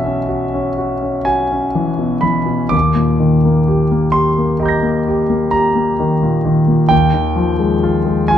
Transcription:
grand piano
Already playing: B1 B2 E3 C#4 F#4 D#5 E5
0.05 C#4
0.28 F#4
0.54 C#4
0.78 F#4
1.03 C#4
1.25 F#4 G#5
1.51 C#4
1.75 E3
1.99 B2
2.21 E3 B5
2.46 B2
2.69 D#2 D6
2.95 A#2
3.20 D#3
3.45 A#3
3.68 G4
3.91 A#3
4.12 G4 C6
4.38 A#3
4.60 G4 D#5 A#5
4.66 G6 A#6
4.83 A#3
5.08 G4
5.30 A#3
5.51 G4 A#5
5.76 A#3
6.00 D#3
6.23 A#2
6.45 D#3
6.68 A#2
6.89 D#2 G5
7.14 D#3
7.36 F3
7.59 G#3
7.83 F4
8.06 G#3
8.28 F4 G#5

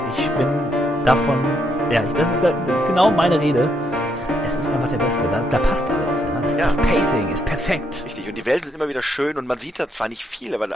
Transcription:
grand piano
Already playing: C3 C4 C5
0.18 D#3 D#4 F4
0.36 D3 D4 F4
0.72 D3 D4 F4
1.08 A#2 A#3 A#4
1.43 D#3 D4 D#4
1.79 D3 D4 F4
2.15 A#2 A#3 A#4
2.32 D3 D4 F4
2.68 C3 C4 C5
3.03 D#3 D#4 F4
3.21 D3 D4 F4
3.57 D3 D4 F4
3.92 A#2 A#3 A#4
4.29 D#3 D4 D#4
4.64 D3 D4 F4
5.00 A#2 A#3 A#4
5.18 D3 D4 F4
5.54 C3 C4 C5
5.89 D#3 D#4 F4
6.07 D3 D4 F4
6.42 D3 D4 F4
6.78 A#2 A#3 A#4
6.95 D#3 A#3 D4 D#4 G4 A#4

